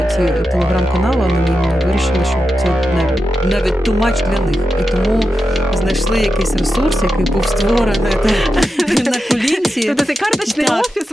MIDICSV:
0, 0, Header, 1, 3, 480
1, 0, Start_track
1, 0, Key_signature, 0, "minor"
1, 0, Tempo, 340909
1, 627, Time_signature, 4, 2, 24, 8
1, 15506, End_track
2, 0, Start_track
2, 0, Title_t, "Wobble bass"
2, 0, Program_c, 0, 39
2, 0, Note_on_c, 0, 33, 88
2, 602, Note_off_c, 0, 33, 0
2, 626, Note_on_c, 0, 36, 84
2, 4442, Note_off_c, 0, 36, 0
2, 4466, Note_on_c, 0, 29, 87
2, 8282, Note_off_c, 0, 29, 0
2, 8306, Note_on_c, 0, 26, 88
2, 12122, Note_off_c, 0, 26, 0
2, 15506, End_track
3, 0, Start_track
3, 0, Title_t, "Drums"
3, 147, Note_on_c, 9, 42, 91
3, 287, Note_off_c, 9, 42, 0
3, 387, Note_on_c, 9, 42, 68
3, 507, Note_off_c, 9, 42, 0
3, 507, Note_on_c, 9, 42, 39
3, 627, Note_off_c, 9, 42, 0
3, 627, Note_on_c, 9, 42, 90
3, 768, Note_off_c, 9, 42, 0
3, 866, Note_on_c, 9, 42, 66
3, 986, Note_off_c, 9, 42, 0
3, 986, Note_on_c, 9, 42, 35
3, 1106, Note_off_c, 9, 42, 0
3, 1106, Note_on_c, 9, 42, 90
3, 1227, Note_off_c, 9, 42, 0
3, 1227, Note_on_c, 9, 42, 37
3, 1346, Note_off_c, 9, 42, 0
3, 1346, Note_on_c, 9, 42, 63
3, 1487, Note_off_c, 9, 42, 0
3, 1586, Note_on_c, 9, 42, 92
3, 1727, Note_off_c, 9, 42, 0
3, 1826, Note_on_c, 9, 42, 66
3, 1967, Note_off_c, 9, 42, 0
3, 2066, Note_on_c, 9, 42, 89
3, 2207, Note_off_c, 9, 42, 0
3, 2306, Note_on_c, 9, 42, 65
3, 2447, Note_off_c, 9, 42, 0
3, 2546, Note_on_c, 9, 42, 88
3, 2687, Note_off_c, 9, 42, 0
3, 2786, Note_on_c, 9, 42, 63
3, 2906, Note_off_c, 9, 42, 0
3, 2906, Note_on_c, 9, 42, 33
3, 3026, Note_off_c, 9, 42, 0
3, 3026, Note_on_c, 9, 42, 87
3, 3146, Note_off_c, 9, 42, 0
3, 3146, Note_on_c, 9, 42, 35
3, 3266, Note_off_c, 9, 42, 0
3, 3266, Note_on_c, 9, 42, 61
3, 3407, Note_off_c, 9, 42, 0
3, 3506, Note_on_c, 9, 42, 88
3, 3647, Note_off_c, 9, 42, 0
3, 3746, Note_on_c, 9, 42, 62
3, 3886, Note_off_c, 9, 42, 0
3, 3986, Note_on_c, 9, 42, 87
3, 4126, Note_off_c, 9, 42, 0
3, 4226, Note_on_c, 9, 42, 60
3, 4346, Note_off_c, 9, 42, 0
3, 4346, Note_on_c, 9, 42, 36
3, 4466, Note_off_c, 9, 42, 0
3, 4466, Note_on_c, 9, 42, 85
3, 4607, Note_off_c, 9, 42, 0
3, 4706, Note_on_c, 9, 42, 61
3, 4826, Note_off_c, 9, 42, 0
3, 4826, Note_on_c, 9, 42, 33
3, 4945, Note_off_c, 9, 42, 0
3, 4945, Note_on_c, 9, 42, 81
3, 5065, Note_off_c, 9, 42, 0
3, 5065, Note_on_c, 9, 42, 33
3, 5185, Note_off_c, 9, 42, 0
3, 5185, Note_on_c, 9, 42, 59
3, 5326, Note_off_c, 9, 42, 0
3, 5425, Note_on_c, 9, 42, 83
3, 5566, Note_off_c, 9, 42, 0
3, 5666, Note_on_c, 9, 42, 60
3, 5806, Note_off_c, 9, 42, 0
3, 5905, Note_on_c, 9, 42, 83
3, 6046, Note_off_c, 9, 42, 0
3, 6145, Note_on_c, 9, 42, 63
3, 6286, Note_off_c, 9, 42, 0
3, 6386, Note_on_c, 9, 42, 86
3, 6526, Note_off_c, 9, 42, 0
3, 6626, Note_on_c, 9, 42, 61
3, 6746, Note_off_c, 9, 42, 0
3, 6746, Note_on_c, 9, 42, 33
3, 6866, Note_off_c, 9, 42, 0
3, 6866, Note_on_c, 9, 42, 84
3, 6986, Note_off_c, 9, 42, 0
3, 6986, Note_on_c, 9, 42, 33
3, 7106, Note_off_c, 9, 42, 0
3, 7106, Note_on_c, 9, 42, 59
3, 7246, Note_off_c, 9, 42, 0
3, 7346, Note_on_c, 9, 42, 82
3, 7487, Note_off_c, 9, 42, 0
3, 7586, Note_on_c, 9, 42, 62
3, 7727, Note_off_c, 9, 42, 0
3, 7826, Note_on_c, 9, 42, 84
3, 7967, Note_off_c, 9, 42, 0
3, 8066, Note_on_c, 9, 42, 61
3, 8186, Note_off_c, 9, 42, 0
3, 8186, Note_on_c, 9, 42, 34
3, 8306, Note_off_c, 9, 42, 0
3, 8306, Note_on_c, 9, 42, 86
3, 8447, Note_off_c, 9, 42, 0
3, 8546, Note_on_c, 9, 42, 64
3, 8666, Note_off_c, 9, 42, 0
3, 8666, Note_on_c, 9, 42, 33
3, 8787, Note_off_c, 9, 42, 0
3, 8787, Note_on_c, 9, 42, 84
3, 8907, Note_off_c, 9, 42, 0
3, 8907, Note_on_c, 9, 42, 34
3, 9027, Note_off_c, 9, 42, 0
3, 9027, Note_on_c, 9, 42, 59
3, 9168, Note_off_c, 9, 42, 0
3, 9267, Note_on_c, 9, 42, 87
3, 9407, Note_off_c, 9, 42, 0
3, 9506, Note_on_c, 9, 42, 61
3, 9647, Note_off_c, 9, 42, 0
3, 9746, Note_on_c, 9, 42, 88
3, 9887, Note_off_c, 9, 42, 0
3, 9986, Note_on_c, 9, 42, 63
3, 10127, Note_off_c, 9, 42, 0
3, 10226, Note_on_c, 9, 42, 89
3, 10367, Note_off_c, 9, 42, 0
3, 10466, Note_on_c, 9, 42, 66
3, 10586, Note_off_c, 9, 42, 0
3, 10586, Note_on_c, 9, 42, 34
3, 10706, Note_off_c, 9, 42, 0
3, 10706, Note_on_c, 9, 42, 92
3, 10826, Note_off_c, 9, 42, 0
3, 10826, Note_on_c, 9, 42, 37
3, 10946, Note_off_c, 9, 42, 0
3, 10946, Note_on_c, 9, 42, 64
3, 11087, Note_off_c, 9, 42, 0
3, 11186, Note_on_c, 9, 42, 89
3, 11326, Note_off_c, 9, 42, 0
3, 11426, Note_on_c, 9, 42, 66
3, 11567, Note_off_c, 9, 42, 0
3, 11666, Note_on_c, 9, 42, 92
3, 11807, Note_off_c, 9, 42, 0
3, 11905, Note_on_c, 9, 42, 63
3, 12026, Note_off_c, 9, 42, 0
3, 12026, Note_on_c, 9, 42, 37
3, 12145, Note_off_c, 9, 42, 0
3, 12145, Note_on_c, 9, 42, 96
3, 12146, Note_on_c, 9, 36, 96
3, 12286, Note_off_c, 9, 36, 0
3, 12286, Note_off_c, 9, 42, 0
3, 12386, Note_on_c, 9, 42, 69
3, 12505, Note_off_c, 9, 42, 0
3, 12505, Note_on_c, 9, 42, 36
3, 12625, Note_off_c, 9, 42, 0
3, 12625, Note_on_c, 9, 42, 92
3, 12626, Note_on_c, 9, 36, 96
3, 12745, Note_off_c, 9, 42, 0
3, 12745, Note_on_c, 9, 42, 38
3, 12766, Note_off_c, 9, 36, 0
3, 12865, Note_off_c, 9, 42, 0
3, 12865, Note_on_c, 9, 42, 67
3, 13006, Note_off_c, 9, 42, 0
3, 13105, Note_on_c, 9, 42, 94
3, 13106, Note_on_c, 9, 36, 95
3, 13246, Note_off_c, 9, 36, 0
3, 13246, Note_off_c, 9, 42, 0
3, 13345, Note_on_c, 9, 42, 69
3, 13486, Note_off_c, 9, 42, 0
3, 13585, Note_on_c, 9, 42, 97
3, 13586, Note_on_c, 9, 36, 99
3, 13726, Note_off_c, 9, 36, 0
3, 13726, Note_off_c, 9, 42, 0
3, 13825, Note_on_c, 9, 42, 69
3, 13966, Note_off_c, 9, 42, 0
3, 14066, Note_on_c, 9, 36, 99
3, 14066, Note_on_c, 9, 42, 96
3, 14206, Note_off_c, 9, 36, 0
3, 14206, Note_off_c, 9, 42, 0
3, 14306, Note_on_c, 9, 42, 69
3, 14426, Note_off_c, 9, 42, 0
3, 14426, Note_on_c, 9, 42, 38
3, 14545, Note_off_c, 9, 42, 0
3, 14545, Note_on_c, 9, 42, 95
3, 14546, Note_on_c, 9, 36, 95
3, 14665, Note_off_c, 9, 42, 0
3, 14665, Note_on_c, 9, 42, 38
3, 14687, Note_off_c, 9, 36, 0
3, 14785, Note_off_c, 9, 42, 0
3, 14785, Note_on_c, 9, 42, 65
3, 14926, Note_off_c, 9, 42, 0
3, 15025, Note_on_c, 9, 42, 96
3, 15026, Note_on_c, 9, 36, 94
3, 15166, Note_off_c, 9, 42, 0
3, 15167, Note_off_c, 9, 36, 0
3, 15265, Note_on_c, 9, 42, 68
3, 15406, Note_off_c, 9, 42, 0
3, 15506, End_track
0, 0, End_of_file